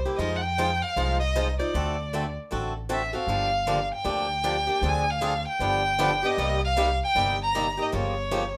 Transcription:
0.05 0.19 A#3 soft
0.05 0.20 E4 soft
0.05 0.19 G4 soft
0.17 0.81 F2 medium
0.17 0.40 F3 soft
0.17 0.40 G#3 medium
0.17 0.40 D#4 medium
0.17 0.41 F4 medium
0.17 0.40 C5 medium
0.17 0.37 D#5 medium
0.36 0.43 F#5 medium
0.41 0.83 G5 medium
0.58 0.69 F3 medium
0.58 0.69 G#3 medium
0.58 0.69 D#4 medium
0.58 0.70 F4 medium
0.58 0.70 C5 medium
0.82 1.19 F5 medium
0.96 1.58 C2 medium
0.96 1.17 F3 medium
0.96 1.18 G#3 medium
0.96 1.18 D#4 medium
0.96 1.18 F4 medium
0.96 1.18 C5 medium
1.20 1.56 D#5 medium
1.36 1.46 F3 medium
1.36 1.46 G#3 medium
1.36 1.47 D#4 medium
1.36 1.47 F4 medium
1.36 1.47 C5 medium
1.59 1.74 D#4 soft
1.59 1.74 F4 soft
1.59 1.74 C5 medium
1.59 2.32 D5 medium
1.74 2.36 D2 medium
1.74 1.95 D3 medium
1.74 1.95 A3 medium
1.74 1.95 C4 medium
1.74 1.95 F#4 medium
1.74 1.95 A4 medium
2.13 2.24 D3 medium
2.13 2.24 A3 medium
2.13 2.24 C4 medium
2.13 2.25 F#4 medium
2.13 2.25 A4 medium
2.51 3.14 A1 medium
2.51 2.72 D3 medium
2.51 2.72 A3 soft
2.51 2.72 C4 medium
2.51 2.72 F#4 medium
2.51 2.73 A4 medium
2.89 3.01 D3 medium
2.89 3.01 A3 medium
2.89 3.01 C4 medium
2.89 3.01 F#4 medium
2.89 3.01 A4 medium
2.93 3.14 E5 medium
3.13 3.29 C4 soft
3.13 3.28 F#4 soft
3.13 3.28 A4 soft
3.13 3.88 F5 medium
3.27 3.89 G1 medium
3.27 3.49 D3 medium
3.27 3.50 F3 medium
3.27 3.50 A#3 medium
3.27 3.50 D4 medium
3.27 3.50 G4 medium
3.67 3.78 D3 medium
3.67 3.78 F3 medium
3.67 3.78 A#3 medium
3.67 3.78 D4 medium
3.67 3.78 G4 medium
3.95 4.90 G5 medium
4.04 4.67 D2 medium
4.04 4.26 D3 medium
4.04 4.26 F3 medium
4.04 4.26 A#3 medium
4.04 4.26 D4 medium
4.04 4.26 G4 medium
4.44 4.55 D3 medium
4.44 4.55 F3 medium
4.44 4.55 A#3 medium
4.44 4.55 D4 medium
4.44 4.56 G4 medium
4.67 4.83 A#3 soft
4.67 4.82 D4 soft
4.67 4.82 G4 soft
4.82 5.44 D2 medium
4.82 5.04 D3 soft
4.82 5.04 F3 medium
4.82 5.04 C4 medium
4.82 5.04 D4 medium
4.82 5.04 G#4 medium
4.88 5.12 G#5 medium
5.10 5.47 F5 medium
5.21 5.33 D3 medium
5.21 5.33 F3 medium
5.21 5.33 C4 medium
5.21 5.33 D4 medium
5.21 5.33 G#4 medium
5.48 6.27 G5 medium
5.59 6.22 G1 medium
5.59 5.81 D3 medium
5.59 5.81 F3 medium
5.59 5.82 B3 medium
5.59 5.82 D4 medium
5.59 5.82 G4 medium
5.99 6.10 D3 medium
5.99 6.10 F3 medium
5.99 6.10 B3 medium
5.99 6.10 D4 medium
5.99 6.10 G4 medium
6.23 6.38 B3 soft
6.23 6.38 D4 soft
6.23 6.37 G4 medium
6.23 6.63 D#5 medium
6.38 7.00 C2 medium
6.38 6.59 C3 medium
6.38 6.59 G3 medium
6.38 6.59 A#3 medium
6.38 6.59 D#4 medium
6.38 6.59 G4 medium
6.65 6.99 F5 medium
6.77 6.88 C3 medium
6.77 6.88 G3 medium
6.77 6.88 A#3 medium
6.77 6.88 D#4 medium
6.77 6.88 G4 medium
7.04 7.38 G5 medium
7.15 7.77 G1 medium
7.15 7.36 C3 medium
7.15 7.36 G3 medium
7.15 7.36 A#3 medium
7.15 7.37 D#4 medium
7.15 7.37 G4 medium
7.43 7.84 A#5 medium
7.55 7.65 C3 medium
7.55 7.66 G3 medium
7.55 7.66 A#3 medium
7.55 7.66 D#4 medium
7.55 7.66 G4 medium
7.77 7.91 A#3 soft
7.77 7.92 D#4 soft
7.77 7.92 G4 soft
7.82 7.95 D#5 medium
7.92 8.55 G1 medium
7.92 8.13 C#3 medium
7.92 8.13 F3 soft
7.92 8.13 A#3 medium
7.92 8.14 F4 medium
7.92 8.14 G4 medium
7.97 8.57 C#5 medium
8.31 8.42 C#3 medium
8.31 8.42 F3 medium
8.31 8.42 A#3 medium
8.31 8.42 F4 medium
8.31 8.42 G4 medium

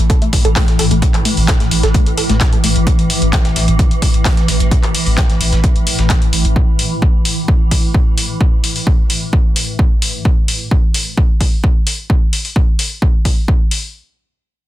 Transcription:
0.00 10.30 A2 medium
0.00 10.30 E3 medium
0.10 0.14 A4 medium
0.10 kick loud
0.10 closed hi-hat medium
0.22 0.33 A1 medium
0.22 0.32 A3 medium
0.22 closed hi-hat medium
0.33 kick medium
0.33 closed hi-hat medium
0.33 open hi-hat loud
0.45 0.56 A1 medium
0.45 0.49 A4 medium
0.45 closed hi-hat medium
0.56 0.67 A3 medium
0.56 kick loud
0.56 snare loud
0.56 clap loud
0.56 closed hi-hat loud
0.56 open hi-hat medium
0.68 snare soft
0.68 closed hi-hat medium
0.79 0.90 A1 loud
0.79 0.84 A4 medium
0.79 snare medium
0.79 closed hi-hat medium
0.79 open hi-hat loud
0.91 1.02 A1 medium
0.91 1.01 A3 medium
0.91 closed hi-hat medium
0.91 closed hi-hat soft
1.02 kick loud
1.02 closed hi-hat medium
1.14 1.25 A1 medium
1.14 1.18 A4 medium
1.14 clap soft
1.14 closed hi-hat medium
1.25 1.36 A3 medium
1.25 closed hi-hat medium
1.25 open hi-hat loud
1.37 1.48 A1 medium
1.37 open hi-hat medium
1.48 1.53 A4 medium
1.48 kick loud
1.48 snare loud
1.48 clap loud
1.48 closed hi-hat loud
1.48 closed hi-hat medium
1.60 1.71 A1 medium
1.60 1.71 A3 medium
1.60 snare soft
1.60 closed hi-hat medium
1.71 1.83 A1 loud
1.71 closed hi-hat medium
1.71 open hi-hat loud
1.83 1.94 A1 medium
1.83 1.88 A4 medium
1.83 snare soft
1.83 closed hi-hat medium
1.94 2.06 A3 medium
1.94 kick loud
1.94 closed hi-hat loud
1.94 closed hi-hat medium
2.06 2.17 A1 medium
2.06 closed hi-hat medium
2.17 2.22 A4 medium
2.17 closed hi-hat medium
2.17 open hi-hat loud
2.29 2.40 A1 medium
2.29 2.40 A3 medium
2.29 snare medium
2.29 closed hi-hat medium
2.41 kick loud
2.41 snare loud
2.41 clap loud
2.41 closed hi-hat loud
2.41 closed hi-hat medium
2.53 2.57 A4 medium
2.53 closed hi-hat medium
2.64 2.75 A1 loud
2.64 2.75 A3 medium
2.64 closed hi-hat medium
2.64 open hi-hat loud
2.76 2.87 A1 medium
2.76 closed hi-hat medium
2.87 kick loud
2.87 closed hi-hat medium
2.99 3.10 A1 medium
2.99 closed hi-hat medium
3.10 closed hi-hat medium
3.10 open hi-hat loud
3.22 3.33 A1 medium
3.22 closed hi-hat medium
3.33 kick loud
3.33 snare loud
3.33 clap loud
3.33 closed hi-hat medium
3.45 3.55 A1 medium
3.45 snare soft
3.45 closed hi-hat medium
3.56 3.67 A1 loud
3.56 snare medium
3.56 closed hi-hat medium
3.56 open hi-hat loud
3.68 3.79 A1 medium
3.68 closed hi-hat medium
3.79 kick loud
3.79 closed hi-hat medium
3.91 4.02 A1 medium
3.91 closed hi-hat medium
4.02 kick medium
4.02 closed hi-hat medium
4.02 open hi-hat loud
4.14 4.25 A1 medium
4.14 closed hi-hat medium
4.25 kick loud
4.25 snare loud
4.25 clap loud
4.25 closed hi-hat medium
4.25 open hi-hat medium
4.37 snare soft
4.37 closed hi-hat medium
4.48 4.60 A1 loud
4.48 snare medium
4.48 closed hi-hat medium
4.48 open hi-hat loud
4.60 4.71 A1 medium
4.60 closed hi-hat medium
4.60 closed hi-hat soft
4.71 kick loud
4.71 closed hi-hat medium
4.83 4.94 A1 medium
4.83 clap soft
4.83 closed hi-hat medium
4.95 closed hi-hat medium
4.95 open hi-hat loud
5.06 5.17 A1 medium
5.06 open hi-hat medium
5.18 kick loud
5.18 snare loud
5.18 clap loud
5.18 closed hi-hat medium
5.29 5.40 A1 medium
5.29 snare soft
5.29 closed hi-hat soft
5.41 5.52 A1 loud
5.41 closed hi-hat medium
5.41 open hi-hat loud
5.52 5.63 A1 medium
5.52 snare soft
5.52 closed hi-hat soft
5.64 kick loud
5.64 closed hi-hat medium
5.76 5.86 A1 medium
5.76 closed hi-hat medium
5.87 closed hi-hat medium
5.87 open hi-hat loud
5.99 6.10 A1 medium
5.99 snare medium
5.99 closed hi-hat medium
6.10 kick loud
6.10 snare loud
6.10 clap loud
6.10 closed hi-hat medium
6.22 closed hi-hat medium
6.33 6.44 A1 loud
6.33 closed hi-hat medium
6.33 open hi-hat loud
6.45 6.56 A1 medium
6.45 closed hi-hat medium
6.56 kick loud
6.79 open hi-hat loud
7.02 kick loud
7.25 open hi-hat loud
7.48 kick loud
7.71 kick medium
7.71 open hi-hat loud
7.94 kick loud
8.18 open hi-hat loud
8.41 kick loud
8.64 open hi-hat loud
8.76 open hi-hat medium
8.87 kick loud
9.10 open hi-hat loud
9.33 kick loud
9.56 open hi-hat loud
9.79 kick loud
10.02 open hi-hat loud
10.25 kick loud
10.48 open hi-hat medium
10.71 kick loud
10.94 open hi-hat loud
11.17 kick loud
11.41 kick medium
11.41 open hi-hat loud
11.64 kick loud
11.87 open hi-hat loud
12.10 kick loud
12.33 open hi-hat loud
12.45 open hi-hat medium
12.56 kick loud
12.79 open hi-hat loud
13.02 kick loud
13.25 kick medium
13.25 open hi-hat loud
13.48 kick loud
13.71 open hi-hat loud

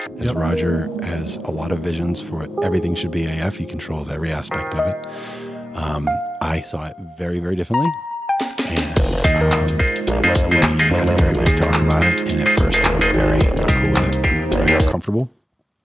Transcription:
0.02 closed hi-hat soft
0.03 4.47 G#3 medium
0.03 4.49 D#4 medium
0.03 6.70 D#4 medium
0.03 4.49 F4 medium
0.03 4.47 F4 medium
0.03 4.49 G#4 medium
0.03 4.49 C5 medium
0.03 6.70 C5 medium
0.03 closed hi-hat soft
0.03 downlifter medium
0.35 0.48 D#5 medium
0.52 0.75 A#4 medium
2.57 3.13 G#4 medium
4.51 6.74 D#3 medium
4.51 6.72 A#3 medium
4.51 6.74 F4 medium
4.51 6.74 G4 medium
4.51 6.72 G4 medium
4.51 6.74 A#4 medium
4.51 6.74 C5 medium
4.79 4.92 D#5 medium
6.07 6.30 F5 medium
7.74 7.81 A#5 medium
7.85 7.96 A#5 medium
8.29 8.96 G5 medium
8.41 snare medium
8.59 snare medium
8.78 snare medium
8.96 9.22 F1 loud
8.96 13.37 G#3 medium
8.96 14.92 D#4 medium
8.96 13.37 F4 medium
8.96 14.92 C5 medium
8.96 kick loud
8.96 closed hi-hat medium
8.96 crash loud
9.13 closed hi-hat soft
9.24 9.78 D#2 loud
9.24 9.77 D#4 medium
9.24 9.77 F4 medium
9.24 9.77 G#4 medium
9.24 9.77 C5 loud
9.24 9.37 D#5 medium
9.24 kick loud
9.24 tambourine medium
9.41 9.64 A#4 medium
9.41 cross-stick medium
9.52 clap loud
9.52 closed hi-hat medium
9.68 closed hi-hat medium
9.79 10.00 D#4 medium
9.79 10.00 F4 medium
9.79 10.00 G#4 medium
9.79 10.00 C5 medium
9.79 kick medium
9.96 closed hi-hat medium
10.07 10.21 A#1 loud
10.07 closed hi-hat medium
10.24 10.61 F2 loud
10.24 10.33 D#4 medium
10.24 10.33 F4 medium
10.24 10.33 G#4 medium
10.24 10.33 C5 medium
10.24 closed hi-hat soft
10.35 kick loud
10.35 tambourine medium
10.51 10.61 D#4 medium
10.51 10.61 F4 medium
10.51 10.61 G#4 medium
10.51 10.61 C5 loud
10.63 10.89 D#2 medium
10.63 clap loud
10.63 closed hi-hat medium
10.79 10.89 D#4 loud
10.79 10.89 F4 medium
10.79 10.89 G#4 medium
10.79 10.89 D#5 loud
10.79 closed hi-hat soft
10.91 11.32 F2 loud
11.07 closed hi-hat soft
11.18 kick loud
11.18 closed hi-hat medium
11.35 11.44 A#1 medium
11.35 closed hi-hat soft
11.46 12.00 D#2 loud
11.46 11.99 D#4 medium
11.46 11.99 F4 medium
11.46 11.99 G#4 medium
11.46 12.02 G#4 medium
11.46 11.99 C5 loud
11.46 kick loud
11.46 tambourine medium
11.62 cross-stick medium
11.62 clap soft
11.62 closed hi-hat soft
11.70 cross-stick soft
11.70 clap loud
11.70 closed hi-hat medium
11.90 closed hi-hat medium
12.02 12.22 D#4 medium
12.02 12.22 F4 medium
12.02 12.22 G#4 medium
12.02 12.22 C5 medium
12.18 closed hi-hat medium
12.29 closed hi-hat medium
12.46 12.56 D#4 medium
12.46 12.56 F4 medium
12.46 12.56 G#4 medium
12.46 12.55 C5 medium
12.46 closed hi-hat soft
12.57 13.11 F1 loud
12.57 kick loud
12.57 cross-stick soft
12.57 tambourine medium
12.74 12.83 D#4 medium
12.74 12.83 F4 medium
12.74 12.83 G#4 medium
12.74 12.83 C5 loud
12.85 clap loud
12.85 closed hi-hat medium
13.01 13.11 D#4 loud
13.01 13.11 F4 medium
13.01 13.11 G#4 medium
13.01 13.11 D#5 loud
13.01 closed hi-hat soft
13.13 13.39 G#1 loud
13.29 cross-stick soft
13.41 13.67 D#1 loud
13.41 14.92 A#3 medium
13.41 14.92 G4 medium
13.41 kick loud
13.41 closed hi-hat medium
13.57 closed hi-hat soft
13.68 14.22 C2 medium
13.68 14.21 F4 medium
13.68 14.21 G4 medium
13.68 14.21 A#4 medium
13.68 14.21 C5 loud
13.68 13.81 D#5 medium
13.68 kick loud
13.68 tambourine medium
13.85 cross-stick medium
13.96 clap loud
13.96 closed hi-hat medium
14.13 closed hi-hat medium
14.24 14.44 F4 medium
14.24 14.44 G4 medium
14.24 14.44 A#4 medium
14.24 14.44 C5 medium
14.24 kick medium
14.51 14.65 G1 loud
14.51 closed hi-hat medium
14.68 14.92 D#2 loud
14.68 14.77 F4 medium
14.68 14.77 G4 medium
14.68 14.77 A#4 medium
14.68 14.77 C5 medium
14.68 closed hi-hat soft
14.80 kick loud
14.80 tambourine medium

